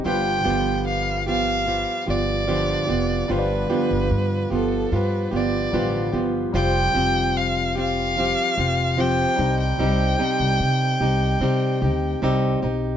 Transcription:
<<
  \new Staff \with { instrumentName = "Violin" } { \time 4/4 \key g \mixolydian \tempo 4 = 74 g''4 f''8 f''4 d''4. | b'4. a'8 b'8 d''4 r8 | g''4 f''8 f''4. g''8. g''16~ | g''2. r4 | }
  \new Staff \with { instrumentName = "Upright piano" } { \time 4/4 \key g \mixolydian <g f' b'>1 | <g f' c'' d''>2. <g f' b'>4 | <g f' c''>2.~ <g f' c''>8 <g ees' c''>8~ | <g ees' c''>2.~ <g ees' c''>8 r8 | }
  \new Staff \with { instrumentName = "Steel-string acoustic guitar" } { \time 4/4 \key g \mixolydian <g, d f b f' g'>8 <g, d f b f' g'>4 <f b f' g'>8 <f b f' g'>8 <f b f' g'>8 <g, d f b f' g'>8 <f b f' g'>8 | <g, d f b f' g'>8 <g, d f b f' g'>4 <f b f' g'>8 <f b f' g'>8 <f b f' g'>8 <g, d f b f' g'>8 <f b f' g'>8 | <f c' f' g'>8 <f c' f' g'>4 <c' f' g'>8 <f c' f' g'>8 <c' f' g'>8 <f c' f' g'>8 <c' ees' g'>8 | <c g c' ees' g'>8 <c g c' ees' g'>4 <c' ees' g'>8 <g c' ees' g'>8 <c' ees' g'>8 <c g c' ees' g'>8 <c' ees' g'>8 | }
  \new Staff \with { instrumentName = "Upright bass" } { \clef bass \time 4/4 \key g \mixolydian g,,8 g,,4.~ g,,16 r16 g,,4 f,,8 | g,,8 r16 g,,16 g,8 g,,8 g,8 g,,8 a,,8 g,,8 | f,,8 f,,4.~ f,,16 r16 f,,4 c,8 | c,8 r16 c,16 c8 c,8 c8 d,8 c,8 b,,8 | }
>>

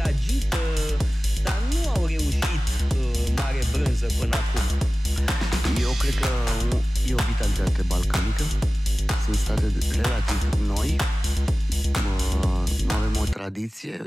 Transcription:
<<
  \new Staff \with { instrumentName = "Analog synth bass" } { \clef bass \time 4/4 \key cis \dorian \tempo 4 = 126 r8 gis,,16 gis,,16 r8 fis,,16 gis,,16 r8 gis,,16 gis,,16 r8 gis,,16 gis,,16 | r8 cis,16 cis,16 r8 b,,16 cis,16 r8 cis,16 cis,16 r8 cis,16 cis,16 | r8 cis,16 cis,16 r8 b,,16 cis,16 r8 cis,16 cis,16 r8 b,,16 cis,16 | r8 gis,,16 gis,,16 r8 fis,,16 gis,,16 r8 gis,,16 gis,,16 r8 gis,,16 gis,,16 |
r8 gis,,16 gis,,16 r8 fis,,16 gis,,16 r8 gis,,16 gis,,16 r8 gis,,16 gis,,16 | r8 cis,16 cis,16 r8 b,,16 cis,16 r8 cis,16 cis,16 r8 cis,16 cis,16 | r8 cis,16 cis,16 r8 b,,16 cis,16 r8 cis,16 gis,,16 r8 cis,16 cis,16 | }
  \new DrumStaff \with { instrumentName = "Drums" } \drummode { \time 4/4 <hh bd cymr>16 hh16 hho16 hh16 <hc hh bd cymr>16 hh16 hho16 hh16 <hh bd cymr>16 hh16 hho16 hh16 <hc hh bd cymr>16 hh16 hho16 hh16 | <hh bd cymr>16 hh16 hho16 hh16 <hc hh bd cymr>16 hh16 hho16 hh16 <hh bd cymr>16 hh16 hho16 hh16 <hc hh bd cymr>16 hh16 hho16 hh16 | <hh bd cymr>16 hh16 hho16 <hh bd>16 <hc hh bd cymr>16 hh16 <hc hho>16 hh16 <hh bd cymr>16 hh16 hho16 hh16 <hc hh bd cymr sn>16 <hh sn>16 <hho sn>16 <hh sn>16 | <cymc hh bd cymr>16 hh16 hho16 hh16 <hc hh bd cymr>16 hh16 <hc hho>16 hh16 <hh bd cymr>16 hh16 hho16 hh16 <hc hh bd cymr>16 hh16 hho16 hh16 |
<hh bd cymr>16 hh16 hho16 hh16 <hc hh bd cymr>16 hh16 hho16 hh16 <hh bd cymr>16 hh16 hho16 hh16 <hc hh bd cymr>16 hh16 hho16 hh16 | <hh bd cymr>16 hh16 hho16 hh16 <hc hh bd cymr>16 hh16 <hc hho>16 hh16 <hh bd cymr>16 hh16 hho16 hh16 <hc hh bd cymr>16 hh16 hho16 hh16 | <hh bd cymr>16 hh16 hho16 hh16 <hc hh bd cymr>16 hh16 hho16 hh16 <hh bd cymr>16 hh16 hho16 hh16 <hc hh bd cymr>16 hh16 hho16 hh16 | }
>>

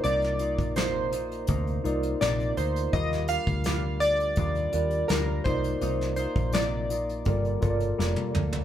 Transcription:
<<
  \new Staff \with { instrumentName = "Synth keys" } { \time 4/4 \key c \dorian \tempo 4 = 83 d''4 c''2 d''8 c''8 | ees''8 f''4 d''4. bes'8 c''8~ | c''8 c''8 d''2~ d''8 r8 | }
  \new Staff \with { instrumentName = "Tine electric piano" } { \time 4/4 \key c \dorian <ees' f' bes' d''>4. r4 <ees' f' bes' d''>4. | <f' g' bes' f''>2 r8 <f' g' bes' d''>4 <ees' f' bes' d''>8~ | <ees' f' bes' d''>4. r8 <f' a' bes' d''>8 <f' a' bes' cis'' d''>4. | }
  \new Staff \with { instrumentName = "Clean electric guitar" } { \time 4/4 \key c \dorian <c bes ees' f'>8 <bes ees' f'>8 <c bes ees' f'>8 <bes ees' f'>8 <c bes ees' f'>8 <bes ees' f'>8 <c bes ees' f'>8 <bes ees' f'>8 | <ees g f'>8 <g d' f'>8 <g d' f'>8 <g d' f'>8 <ees g d' f'>8 <g d' f'>8 <g d' f'>8 <bes ees' f'>8 | <c bes ees' f'>8 <bes ees' f'>8 <c bes ees' f'>8 <bes ees' f'>8 <g bes f' a'>8 <bes f' a'>8 <g bes f' a'>8 <bes f' a'>8 | }
  \new Staff \with { instrumentName = "Picked electric bass" } { \clef bass \time 4/4 \key c \dorian c,8. bes,,4~ bes,,16 d,8 c,8 bes,,8 d,8 | ees,8. d,4~ d,16 ees,8 ees,8 d,8 c,8 | c,8. bes,,4~ bes,,16 g,,8 g,,8 f,,16 r16 d,8 | }
  \new DrumStaff \with { instrumentName = "Drums" } \drummode { \time 4/4 hh16 <hh sn>16 hh16 <hh bd>16 <hh sn>8 hh16 hh16 <hh bd>16 hh16 hh16 hh16 <hh sn>16 hh16 hh16 hh16 | <hh bd>16 sn16 hh16 <hh bd>16 <hh sn>8 hh16 hh16 <hh bd>16 hh16 hh16 hh16 <hh sn>8 <hh bd>16 hh16 | hh16 sn16 hh16 <hh bd>16 <hh sn>8 hh16 hh16 <hh bd>16 hh16 <hh bd>16 hh16 sn16 tommh16 toml16 tomfh16 | }
>>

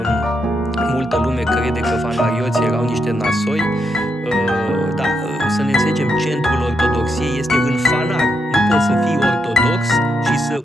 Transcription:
<<
  \new Staff \with { instrumentName = "Grand piano" } { \time 3/4 \key ees \minor \tempo 4 = 170 <f'' f'''>8 <d'' bes'' d'''>4. <f'' d''' f'''>4 | <ees'' bes'' ees'''>4 <ges'' ees''' ges'''>4 <f'' f'''>4 | <ees'' bes'' ees'''>4 <ees'' bes'' ees'''>4. r8 | <des''' aes''' des''''>4 <ces''' aes''' ces''''>4 <ces''' aes''' ces''''>4 |
<bes'' bes'''>8 <g'' ees''' g'''>4. <bes'' g''' bes'''>4 | <aes'' ees''' aes'''>4 <ces''' aes''' ces''''>4 <bes'' bes'''>4 | <aes'' ees''' aes'''>4 <aes'' ees''' aes'''>4. r8 | <des''' fis''' des''''>4 <b'' fis''' b'''>4 <bes'' bes'''>4 |
<aes'' aes'''>8 <f'' ces''' f'''>4. <aes'' f''' aes'''>4 | <ces''' f''' ces''''>4 <bes'' f''' bes'''>4 <aes'' aes'''>4 | }
  \new Staff \with { instrumentName = "Grand piano" } { \time 3/4 \key ees \minor d,4 <f bes aes'>4 <f bes aes'>4 | ees,4 <ees bes ges'>4 <ees bes ges'>4 | bes,4 <ees bes ges'>4 <ees bes ges'>4 | aes,4 <ees ces' aes'>4 <ees ces' aes'>4 |
g,4 <ees des' bes'>4 <ees des' bes'>4 | aes,4 <ees ces' ges'>4 <ees ces' ges'>4 | ees,4 <ees ces' ges'>4 <ees ces' ges'>4 | b,4 <dis b fis'>4 <dis b fis'>4 |
aes,4 <f ces' f'>4 <f ces' f'>4 | bes,4 <d bes f'>4 <d bes f'>4 | }
>>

